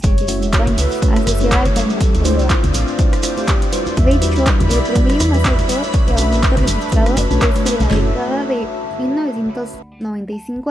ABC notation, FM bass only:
X:1
M:4/4
L:1/16
Q:"Swing 16ths" 1/4=122
K:F#phr
V:1 name="FM bass" clef=bass
F,,,3 E,,, z F,,, C,, z3 F,,,4 z2 | z D,,2 =C,, z D,, A,,, z8 z | E,,3 D,, z E,, B,,, z3 E,,3 z3 | z B,,,2 A,,, z B,,, F,,, z3 F,,, B,,, z3 B,,, |
F,,,2 z12 z2 |]